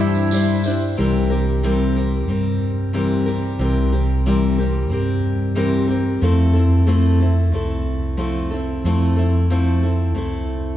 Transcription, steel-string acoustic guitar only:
0.00 0.32 C3 medium
0.00 0.32 E3 medium
0.00 0.31 G3 medium
0.00 0.32 D4 medium
0.00 0.33 E4 medium
0.00 0.33 C5 medium
0.32 0.65 G3 medium
0.32 0.66 D4 medium
0.32 0.66 E4 medium
0.32 0.65 C5 medium
0.66 0.96 G3 soft
0.66 0.97 D4 soft
0.66 0.98 E4 medium
0.66 0.98 C5 medium
0.97 1.30 C3 medium
0.97 1.30 E3 medium
0.97 1.31 G3 medium
0.97 1.31 C4 medium
0.97 1.30 G4 medium
0.97 1.29 A#4 medium
1.30 1.63 G3 soft
1.30 1.63 C4 soft
1.30 1.64 G4 soft
1.30 1.63 A#4 soft
1.63 1.96 C3 medium
1.63 1.97 E3 medium
1.63 1.97 G3 medium
1.63 1.97 C4 medium
1.63 1.96 G4 medium
1.63 1.95 A#4 medium
1.96 2.27 G3 soft
1.96 2.27 C4 soft
1.96 2.28 G4 soft
1.96 2.29 A#4 soft
2.28 2.93 G3 soft
2.28 2.94 C4 soft
2.28 2.94 G4 soft
2.28 2.94 A#4 medium
2.93 3.27 C3 medium
2.93 3.27 E3 medium
2.93 3.27 G3 medium
2.93 3.27 C4 medium
2.93 3.26 G4 medium
2.93 3.25 A#4 medium
3.26 3.59 G3 soft
3.26 3.59 C4 soft
3.26 3.59 G4 soft
3.26 3.59 A#4 soft
3.59 3.92 C3 medium
3.59 3.92 E3 medium
3.59 3.93 G3 medium
3.59 3.93 C4 medium
3.59 3.91 G4 medium
3.59 3.91 A#4 medium
3.92 4.26 G3 soft
3.92 4.26 C4 soft
3.92 4.26 G4 soft
3.92 4.25 A#4 soft
4.26 4.59 C3 medium
4.26 4.59 E3 medium
4.26 4.59 G3 medium
4.26 4.59 C4 medium
4.26 4.58 G4 medium
4.26 4.57 A#4 medium
4.58 4.88 G3 soft
4.58 4.90 C4 soft
4.58 4.91 G4 soft
4.58 4.91 A#4 soft
4.90 5.55 G3 soft
4.90 5.56 C4 soft
4.90 5.56 G4 soft
4.90 5.56 A#4 medium
5.55 5.89 C3 medium
5.55 5.89 E3 medium
5.55 5.89 G3 medium
5.55 5.89 C4 medium
5.55 5.88 G4 medium
5.55 5.86 A#4 medium
5.88 6.22 G3 soft
5.88 6.22 C4 soft
5.88 6.22 G4 soft
5.88 6.21 A#4 soft
6.21 6.55 F3 medium
6.21 6.55 A3 medium
6.21 6.55 C4 medium
6.21 6.54 E4 medium
6.21 6.52 A4 medium
6.53 6.87 C4 soft
6.53 6.87 E4 soft
6.53 6.87 A4 soft
6.86 7.20 F3 medium
6.86 7.20 A3 medium
6.86 7.21 C4 medium
6.86 7.21 E4 medium
6.86 7.19 A4 medium
7.20 7.52 C4 soft
7.20 7.53 E4 soft
7.20 7.53 A4 medium
7.52 8.17 A3 soft
7.52 8.18 C4 soft
7.52 8.19 E4 medium
7.52 8.18 A4 medium
8.17 8.51 F3 medium
8.17 8.51 A3 medium
8.17 8.52 C4 medium
8.17 8.52 E4 medium
8.17 8.50 A4 medium
8.51 8.85 C4 soft
8.51 8.85 E4 soft
8.51 8.84 A4 medium
8.85 9.18 F3 medium
8.85 9.18 A3 medium
8.85 9.18 C4 medium
8.85 9.17 E4 medium
8.85 9.15 A4 medium
9.16 9.50 C4 soft
9.16 9.50 E4 soft
9.16 9.50 A4 soft
9.50 9.83 F3 medium
9.50 9.83 A3 medium
9.50 9.84 C4 medium
9.50 9.83 E4 medium
9.50 9.82 A4 medium
9.83 10.14 C4 soft
9.83 10.16 E4 soft
9.83 10.16 A4 soft
10.14 10.77 A3 soft
10.14 10.77 C4 soft
10.14 10.77 E4 medium
10.14 10.77 A4 medium

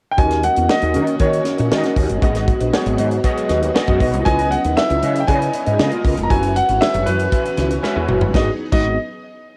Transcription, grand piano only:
0.11 0.18 G5 medium
0.18 0.42 G#5 medium
0.44 0.70 F#5 medium
0.69 1.17 D#5 medium
1.20 1.93 C#5 medium
4.25 4.52 G#5 loud
4.51 4.78 F#5 medium
4.77 5.22 E5 medium
5.20 5.28 G5 medium
5.28 6.00 G#5 medium
6.23 6.30 A#5 medium
6.30 6.54 G#5 medium
6.56 6.82 F#5 medium
6.81 7.07 E5 loud
7.06 8.04 B4 medium
8.35 8.49 D#5 medium
8.72 8.96 D#5 medium

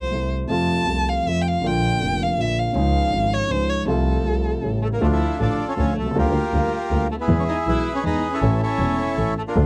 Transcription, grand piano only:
0.00 0.10 C2 soft
0.00 0.11 A3 soft
0.00 0.11 F4 soft
0.11 0.48 C2 soft
0.11 0.46 C3 soft
0.11 0.48 G3 soft
0.11 0.49 A3 soft
0.11 0.49 E4 soft
0.48 0.86 F2 medium
0.48 0.83 C3 medium
0.48 0.85 F3 medium
0.48 0.87 A3 medium
0.52 0.87 F4 medium
0.85 1.24 C2 soft
0.85 0.86 C3 soft
0.85 1.23 C3 soft
0.85 1.23 F3 soft
0.85 1.24 A3 soft
0.89 1.25 F4 soft
1.24 1.62 F2 soft
1.24 1.61 C3 soft
1.24 1.62 F3 soft
1.24 1.63 A3 soft
1.28 1.63 F4 soft
1.62 2.00 A#1 medium
1.62 2.00 A#2 medium
1.62 1.98 D3 medium
1.62 1.99 F3 medium
1.62 2.00 A#3 soft
1.66 2.01 F4 medium
1.99 2.37 F1 soft
1.99 2.37 F2 soft
1.99 2.35 D3 soft
1.99 2.37 F3 soft
1.99 2.37 A#3 soft
2.04 2.38 F4 soft
2.37 2.74 A#1 soft
2.37 2.74 A#2 soft
2.37 2.73 D3 soft
2.37 2.73 F3 soft
2.37 2.74 A#3 soft
2.37 2.75 F4 soft
2.73 3.11 C#2 medium
2.73 2.75 C#3 medium
2.73 3.09 C#3 medium
2.73 3.11 F3 medium
2.73 3.11 G#3 medium
2.77 3.12 D#4 medium
3.11 3.48 G#1 soft
3.11 3.48 G#2 soft
3.11 3.47 C#3 soft
3.11 3.48 F3 soft
3.11 3.49 G#3 soft
3.11 3.49 D#4 soft
3.48 3.86 C#2 medium
3.48 3.50 C#3 soft
3.48 3.86 C#3 medium
3.48 3.85 F3 soft
3.48 3.86 G#3 soft
3.53 3.87 D#4 soft
3.85 4.23 C2 medium
3.85 3.86 C3 medium
3.85 4.21 C3 medium
3.85 4.23 F3 medium
3.85 4.23 A3 medium
3.89 4.24 F4 medium
4.25 4.61 C2 soft
4.25 4.61 C3 soft
4.25 4.61 F3 soft
4.25 4.62 A3 soft
4.25 4.62 F4 soft
4.62 5.00 A1 soft
4.62 5.00 A2 soft
4.62 4.99 C#3 soft
4.62 5.00 G3 soft
4.62 5.00 A3 soft
4.66 5.01 E4 soft
5.01 5.18 D2 medium
5.01 5.18 D3 medium
5.01 5.18 F3 medium
5.01 5.18 A3 medium
5.01 5.18 F4 medium
5.39 5.56 A1 soft
5.39 5.56 A2 soft
5.39 5.56 D3 soft
5.39 5.56 F3 soft
5.39 5.56 A3 soft
5.39 5.56 F4 soft
5.77 5.94 D2 medium
5.77 5.94 D3 medium
5.77 5.94 F3 soft
5.77 5.94 A3 soft
5.77 5.94 F4 soft
6.01 6.06 B1 medium
6.01 6.11 C2 medium
6.11 6.16 C#2 medium
6.15 6.32 D2 medium
6.15 6.32 D3 medium
6.15 6.32 G3 medium
6.15 6.32 A#3 medium
6.15 6.32 F4 medium
6.53 6.69 D2 soft
6.53 6.69 D3 medium
6.53 6.69 G3 soft
6.53 6.69 A#3 soft
6.53 6.70 F4 soft
6.91 7.07 D2 medium
6.91 7.07 D3 medium
6.91 7.07 G3 soft
6.91 7.07 A#3 soft
6.91 7.07 F4 medium
7.29 7.45 E2 medium
7.29 7.45 E3 medium
7.29 7.45 G#3 medium
7.29 7.45 B3 medium
7.29 7.45 G#4 medium
7.67 7.83 B1 soft
7.67 7.83 B2 soft
7.67 7.82 E3 soft
7.67 7.82 G#3 soft
7.67 7.83 B3 soft
7.67 7.83 G#4 soft
8.04 8.20 E2 medium
8.04 8.20 E3 medium
8.04 8.20 G#3 soft
8.04 8.20 B3 soft
8.04 8.20 G#4 medium
8.42 8.58 A1 medium
8.42 8.58 A2 medium
8.42 8.57 E3 medium
8.42 8.58 A3 medium
8.42 8.58 C#4 medium
8.42 8.58 A4 medium
8.79 8.95 E1 soft
8.79 8.95 E2 medium
8.79 8.95 E3 soft
8.79 8.95 A3 soft
8.79 8.95 C#4 soft
8.79 8.96 A4 soft
9.17 9.34 A1 medium
9.17 9.34 A2 soft
9.17 9.34 E3 soft
9.17 9.34 A3 soft
9.17 9.34 C#4 soft
9.17 9.34 A4 medium
9.56 9.66 D2 medium
9.56 9.66 D3 medium
9.56 9.66 F3 medium
9.56 9.66 A3 medium
9.56 9.66 D4 medium
9.56 9.66 A4 medium

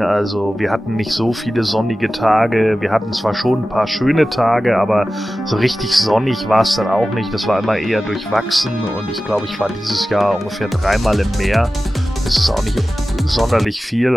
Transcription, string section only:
0.00 0.86 D4 medium
0.00 0.86 G4 medium
0.00 0.86 G5 medium
0.00 0.86 D6 medium
0.86 4.14 D#3 medium
0.97 4.14 G#5 medium
1.44 4.14 D#6 medium
4.14 7.43 D4 medium
4.23 7.43 G5 medium
4.39 7.43 G4 medium
4.82 7.43 D6 medium
7.43 10.72 D#3 medium
7.72 10.72 D#6 medium
7.82 10.72 G#5 medium

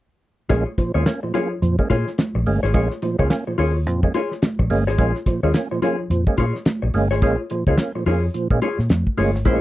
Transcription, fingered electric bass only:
0.50 0.63 A#1 medium
0.95 1.04 D#2 medium
1.62 1.75 F2 loud
1.90 2.03 A#2 loud
2.35 2.44 A#1 medium
2.46 2.59 G1 medium
2.63 2.72 G#1 loud
2.74 2.87 A#1 loud
3.19 3.28 C#2 medium
3.58 3.86 D#2 medium
3.86 4.08 F2 medium
4.59 4.68 A#1 loud
4.70 4.87 G1 medium
4.87 4.96 G#1 medium
4.99 5.12 A#1 medium
5.43 5.52 D#2 medium
6.10 6.23 F2 medium
6.38 6.51 A#2 medium
6.83 6.92 A#1 medium
6.94 7.11 G1 medium
7.11 7.22 G#1 loud
7.22 7.35 A#1 loud
7.67 7.75 C#2 medium
8.06 8.28 F2 medium
8.51 8.59 A#2 medium
8.79 8.87 A#2 medium
8.90 9.03 F2 loud
9.18 9.35 G1 medium
9.35 9.46 G#1 medium
9.46 9.59 A#1 medium

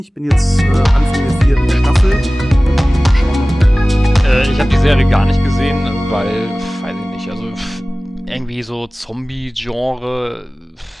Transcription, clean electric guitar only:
0.31 0.39 F#4 medium
0.59 0.70 F#4 medium
0.86 0.98 A#4 medium
1.14 1.22 F#4 medium
1.41 1.46 D#5 medium
1.57 1.63 B4 medium
1.84 1.90 B5 medium
2.12 2.18 D#5 medium
2.39 2.43 B4 medium
2.52 2.59 C#4 medium
2.79 2.91 C#4 medium
3.07 3.18 F4 medium
3.34 3.42 C#4 medium
3.62 3.66 B4 medium
3.77 3.83 G#4 medium
4.04 4.11 G#5 medium
4.32 4.38 B4 medium
4.59 4.63 G#4 medium
4.72 4.97 F#4 medium

